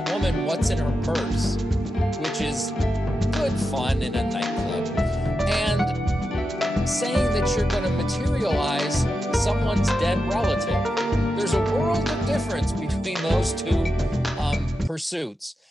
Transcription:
Already playing: string machine D3 G3 B3 D4 F#5, nylon-string guitar D4 F#4 G4 E5
0.07 clap, shaker
0.21 upright bass E1, high conga, shaker
0.33 nylon-string guitar D4 F#4 G4 D5
0.49 shaker
0.58 upright bass G1, nylon-string guitar A#3 G4, string machine A#3 F4 G4 A4, kick, high conga
0.63 nylon-string guitar A4 F5, shaker
0.77 shaker
0.88 low conga
1.03 upright bass G1, high conga, shaker
1.16 clap, shaker
1.30 upright bass G1, shaker
1.44 high conga
1.59 shaker
1.71 upright bass G1, kick, shaker
1.85 high conga, shaker
1.94 upright bass G2, nylon-string guitar A#3 G4, kick
1.99 nylon-string guitar A4 F5
2.13 shaker
2.25 clap, shaker
2.39 upright bass G1, high conga, shaker
2.68 shaker
2.76 upright bass G1, string machine E3, nylon-string guitar A#3 G4, kick, high conga
2.80 nylon-string guitar A4 E5, shaker
2.95 shaker
3.07 low conga
3.21 upright bass G1, high conga, shaker
3.34 clap, shaker
3.49 upright bass G1, shaker
3.61 high conga
3.76 shaker
3.89 upright bass G1, kick, shaker
4.03 high conga, shaker
4.14 upright bass G2, nylon-string guitar A#3 G4 A4 F5, kick
4.31 shaker
4.43 clap, shaker
4.58 upright bass G1, high conga, shaker
4.69 nylon-string guitar A#3 G4 A4 E5
4.86 shaker
4.95 upright bass E1, string machine G3 B3 F#5, nylon-string guitar D4 F#4, synth texture D5 D6, grand piano E5, kick, high conga, shaker
5.00 nylon-string guitar G4 E5
5.13 shaker
5.26 low conga
5.39 upright bass E1, grand piano D5, high conga, shaker
5.52 clap, shaker
5.67 upright bass E1, shaker
5.79 grand piano F#5, high conga
5.95 shaker
6.07 upright bass E1, kick, shaker
6.22 high conga, shaker
6.31 upright bass E2, nylon-string guitar D4 F#4, kick
6.35 nylon-string guitar G4 E5
6.50 shaker
6.61 grand piano E5, clap, shaker
6.76 upright bass E1, high conga, shaker
7.04 shaker
7.13 upright bass E1, nylon-string guitar D4 F#4, string machine D4, grand piano D5, kick, high conga
7.17 nylon-string guitar G4 D5, shaker
7.31 shaker
7.43 grand piano B4, low conga
7.57 upright bass E1, high conga, shaker
7.71 clap, shaker
7.85 upright bass E1, shaker
7.98 high conga
8.13 shaker
8.25 upright bass E1, kick, shaker
8.40 high conga, shaker
8.51 upright bass E2, nylon-string guitar D4 F#4 G4 E5, kick
8.68 shaker
8.80 clap, shaker
8.94 upright bass E1, high conga, shaker
9.05 nylon-string guitar D4 F#4 G4 D5
9.22 shaker
9.31 upright bass G1, string machine D3 A#3 F4 G4 A5, nylon-string guitar A#3 G4, grand piano A#4, kick, high conga
9.35 nylon-string guitar F5 A5, shaker
9.49 shaker
9.62 low conga
9.76 upright bass G1, high conga, shaker
9.89 grand piano C5, clap, shaker
10.03 upright bass G1, shaker
10.16 high conga
10.31 shaker
10.43 upright bass G1, grand piano D5, kick, shaker
10.56 high conga, shaker
10.67 upright bass G2, nylon-string guitar A#3 G4, kick
10.71 nylon-string guitar F5 A5
10.85 grand piano A#4, shaker
10.98 grand piano A#4, clap, shaker
11.12 upright bass G1, high conga, shaker
11.40 shaker
11.49 upright bass G1, nylon-string guitar A#3 G4, string machine E4, grand piano A4, kick
11.53 nylon-string guitar A4 E5, high conga, low conga, shaker
11.67 clap, shaker
11.80 low conga
11.93 upright bass G1, high conga, shaker
12.07 clap, shaker
12.21 upright bass G1, shaker
12.34 high conga
12.50 shaker
12.62 upright bass G1, kick, shaker
12.75 high conga, shaker
12.89 upright bass G2, kick
13.04 shaker
13.16 clap, shaker
13.29 upright bass G1, nylon-string guitar A#3 G4 A4 G5, high conga, shaker
13.43 kick
13.59 shaker
13.67 upright bass E1, nylon-string guitar D4 F#4, kick, high conga
13.72 nylon-string guitar G4 E5, shaker
13.85 claves, shaker
13.99 low conga, shaker
14.12 upright bass E1, high conga, shaker
14.26 clap, shaker
14.39 upright bass E1, shaker
14.53 high conga, claves, shaker
14.68 shaker
14.79 upright bass E1, shaker

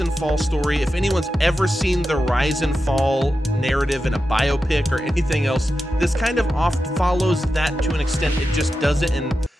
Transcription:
Already playing: ambient pad D#4 B4 G#5
0.06 closed hi-hat
0.17 closed hi-hat, high tom
0.29 sub bass G#1, percussion blips
0.40 kick, percussion blips
0.64 kick, closed hi-hat, high tom
0.76 sub bass G#1, percussion blips
0.87 kick
0.99 sub bass G#2, high tom
1.11 sub bass D#2, closed hi-hat, percussion blips
1.23 closed hi-hat
1.34 kick
1.46 high tom
1.58 sub bass G#2, closed hi-hat
1.81 sub bass G#1, kick
1.93 closed hi-hat, high tom
2.04 closed hi-hat, percussion blips
2.17 sub bass G#1
2.28 kick, percussion blips
2.40 high tom
2.51 closed hi-hat
2.64 sub bass G#1, percussion blips
2.75 kick, high tom
2.87 sub bass G#2, percussion blips
2.98 sub bass D#2, closed hi-hat, percussion blips
3.22 kick, high tom
3.45 sub bass G#2, closed hi-hat
3.57 high tom
3.68 sub bass G#1, kick, percussion blips
3.81 closed hi-hat
3.92 closed hi-hat
4.04 sub bass G#1, high tom
4.15 kick, percussion blips
4.39 kick, closed hi-hat, high tom
4.51 sub bass G#1, percussion blips
4.62 kick
4.74 sub bass G#2
4.86 sub bass D#2, closed hi-hat, high tom
4.98 closed hi-hat
5.09 kick
5.21 high tom
5.32 sub bass G#2, closed hi-hat, percussion blips
5.56 sub bass G#1, kick
5.68 closed hi-hat, high tom
5.79 closed hi-hat
5.92 sub bass G#1
6.03 kick, high tom, percussion blips
6.15 percussion blips
6.26 closed hi-hat
6.38 sub bass G#1, percussion blips
6.50 kick, high tom
6.62 sub bass G#2
6.73 sub bass D#2, closed hi-hat, percussion blips
6.85 high tom
6.97 kick, percussion blips
7.20 sub bass G#2, closed hi-hat
7.32 high tom
7.43 sub bass G#1, kick, noise sweep
7.56 closed hi-hat
7.67 closed hi-hat, high tom
7.79 sub bass G#1, percussion blips
7.90 kick, percussion blips
8.14 kick, closed hi-hat, high tom
8.26 sub bass G#1, percussion blips
8.37 kick
8.49 sub bass G#2, high tom
8.61 sub bass D#2, closed hi-hat, percussion blips
8.73 closed hi-hat
8.84 kick
8.96 high tom
9.08 sub bass B1, closed hi-hat
9.31 sub bass G#1, kick
9.43 closed hi-hat

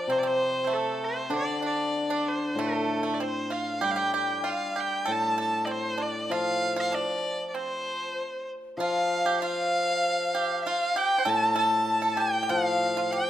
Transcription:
Already playing: hammered dulcimer F3, erhu D5
0.08 hammered dulcimer C3, pipa C4
0.12 erhu C5
0.19 erhu D5
0.23 pipa C4
0.27 erhu C5
0.64 pipa A3 C4
0.74 erhu A4
1.04 erhu C5
1.30 hammered dulcimer D3, pipa D4
1.36 erhu D5
1.62 pipa D4
1.67 erhu D5
2.10 pipa D4
2.29 erhu C5
2.55 hammered dulcimer A2, pipa A3
2.60 erhu A4
3.03 pipa A3
3.14 erhu D5
3.20 pipa C4, erhu C5
3.50 pipa F4, erhu F5
3.81 hammered dulcimer G3, pipa G4, erhu G5
3.91 erhu F5
3.96 pipa G4, erhu G5
4.14 pipa G4, erhu G5
4.44 pipa F4
4.49 erhu F5
4.76 pipa G4
4.80 erhu G5
5.06 hammered dulcimer A2, pipa A4
5.12 erhu A5
5.38 pipa A4, erhu A5
5.65 pipa C4, erhu D5
5.71 erhu C5
5.98 pipa D4
6.03 erhu D5
6.30 hammered dulcimer F3, pipa F4, erhu F5
6.76 pipa F4, erhu F5
6.92 pipa D4, erhu D5
7.48 erhu D5
7.55 pipa C4, erhu C5
8.77 hammered dulcimer F3, pipa F4, erhu F5
8.81 dizi F5
9.26 pipa G4
9.41 pipa F4, erhu F5
9.46 dizi F5
10.35 pipa G4
10.66 pipa F4, erhu F5, dizi F5
10.96 pipa G4, dizi G5, erhu G5
11.18 pipa C5
11.25 hammered dulcimer A2, pipa A4, dizi A5
11.30 erhu A5
11.56 pipa A4, erhu A5, dizi A5
12.02 pipa A4
12.17 pipa G4, erhu G5
12.22 dizi G5
12.43 pipa G4
12.49 hammered dulcimer F3, pipa F4, erhu F5, dizi F5
12.97 pipa F4
13.11 pipa G4, erhu G5, dizi G5

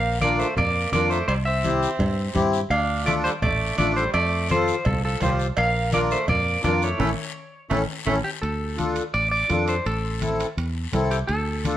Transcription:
Already playing: fingered electric bass A#1, tenor saxophone A#3, clean electric guitar F5
0.21 tenor saxophone A#3, accordion D4 F4 A#4, clean electric guitar D5, cowbell, high conga, short guiro
0.38 tenor saxophone A3, clean electric guitar C5, short guiro
0.56 fingered electric bass F2, tenor saxophone A#3, clean electric guitar D5, cowbell, high conga, low conga, long guiro
0.92 fingered electric bass F2, tenor saxophone A#3, accordion D4 F4 A#4, clean electric guitar D5, cowbell, high conga, low timbale, short guiro
1.10 tenor saxophone A3, clean electric guitar C5, short guiro
1.28 fingered electric bass C2, tenor saxophone G3, clean electric guitar C5, cowbell, long guiro
1.45 tenor saxophone C4, clean electric guitar E5
1.64 accordion C4 E4 G4, cowbell, high conga, short guiro
1.83 short guiro
1.99 fingered electric bass G2, cowbell, high conga, low conga, long guiro
2.34 fingered electric bass G2, accordion C4 E4 G4, cowbell, high conga, low conga, short guiro
2.53 short guiro
2.70 fingered electric bass D2, tenor saxophone D4, clean electric guitar F5, cowbell, high conga, long guiro
3.05 tenor saxophone A3, accordion D4 F4 A4, clean electric guitar D5, cowbell, high conga, short guiro
3.24 tenor saxophone G3, clean electric guitar C5, short guiro
3.42 fingered electric bass A1, tenor saxophone A3, clean electric guitar D5, cowbell, high conga, low conga, long guiro
3.78 fingered electric bass A1, tenor saxophone A3, accordion D4 F4 A4, clean electric guitar D5, cowbell, high conga, short guiro
3.96 tenor saxophone G3, clean electric guitar C5, short guiro
4.14 fingered electric bass F2, tenor saxophone A3, clean electric guitar D5, cowbell, high conga, long guiro
4.49 tenor saxophone F3, accordion C4 F4 A4, clean electric guitar C5, cowbell, high conga, short guiro
4.68 short guiro
4.85 fingered electric bass C2, tenor saxophone F3, clean electric guitar A4, cowbell, high conga, low conga, long guiro
5.04 tenor saxophone F3, clean electric guitar A4
5.20 fingered electric bass C2, tenor saxophone F3, accordion C4 F4 G4, clean electric guitar C5, cowbell, high conga, low conga, low timbale, short guiro
5.39 short guiro
5.57 fingered electric bass A#1, tenor saxophone A#3, clean electric guitar F5, cowbell, high conga, long guiro
5.92 tenor saxophone A#3, accordion D4 F4 A#4, clean electric guitar D5, cowbell, high conga, short guiro
6.11 tenor saxophone A3, clean electric guitar C5, short guiro
6.28 fingered electric bass F2, tenor saxophone A#3, clean electric guitar D5, cowbell, high conga, low conga, long guiro
6.63 fingered electric bass F2, tenor saxophone A#3, accordion D4 F4 A#4, clean electric guitar D5, cowbell, high conga, low timbale, short guiro
6.82 tenor saxophone A3, clean electric guitar C#5, short guiro
6.98 fingered electric bass A1, tenor saxophone A3, accordion C#4 E4 A4, high conga, high timbale, long guiro
7.70 fingered electric bass A1, tenor saxophone A3, accordion C#4 E4 A4, high conga, high timbale, long guiro
8.06 fingered electric bass A1, tenor saxophone A3, accordion C#4 E4 A4, high conga, high timbale, long guiro
8.24 clean electric guitar G4
8.42 fingered electric bass D2, clean electric guitar A4, high conga, high timbale
8.77 accordion D4 F4 A4, high conga, high timbale, short guiro
8.96 high timbale, short guiro
9.14 fingered electric bass A1, clean electric guitar D5, high conga, high timbale, long guiro
9.31 clean electric guitar D5
9.49 fingered electric bass F2, accordion D4 F4 A4, high conga, high timbale, low timbale, short guiro
9.68 clean electric guitar C5, high timbale, short guiro
9.86 fingered electric bass A1, clean electric guitar A4, high timbale, long guiro
10.21 accordion C4 E4 A4, high conga, high timbale, short guiro
10.40 high timbale, short guiro
10.57 fingered electric bass E2, high conga, high timbale, long guiro
10.93 fingered electric bass C2, accordion C4 E4 A4, high conga, high timbale, low timbale, short guiro
11.11 clean electric guitar G4, high timbale, short guiro
11.27 fingered electric bass D2, clean electric guitar A4, high conga, high timbale, long guiro
11.65 accordion D4 F4 A4, high conga, high timbale, short guiro

